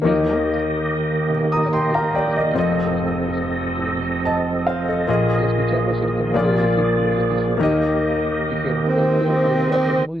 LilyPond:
<<
  \new Staff \with { instrumentName = "Grand piano" } { \time 6/8 \key ees \major \tempo 4. = 48 << { r4. r16 <bes'' ees'''>16 <g'' c'''>16 <f'' bes''>16 <d'' g''>16 <bes' ees''>16~ | <bes' ees''>16 r4. r16 <ees'' a''>8 <c'' f''>16 <a' ees''>16~ | <a' ees''>16 r2 r8. | r2. | } \\ { <ees, ees bes ees' g' ees''>2. | <f,, f, c' f' a' ees''>2. | <bes,, bes, bes f' aes' ees''>4. <bes,, bes, bes f' aes' d''>4. | <ees, ees bes ees' g' ees''>2. | } >> }
  \new Staff \with { instrumentName = "Tonewheel organ" } { \time 6/8 \key ees \major << { ees''2. | ees''2.~ | ees''4. d''4. | ees''2. | } \\ { <bes g'>2. | <c' a'>2. | <bes aes'>2. | <bes g'>2. | } >> }
  \new Staff \with { instrumentName = "Tonewheel organ" } { \clef bass \time 6/8 \key ees \major ees2. | f2.~ | f2. | ees2. | }
  \new Staff \with { instrumentName = "Tenor saxophone" } { \time 6/8 \key ees \major r2. | r2. | r2. | r4. c'4 c'8 | }
  \new Staff \with { instrumentName = "Trombone" } { \time 6/8 \key ees \major r2. | r2. | r2. | r4. c'4. | }
>>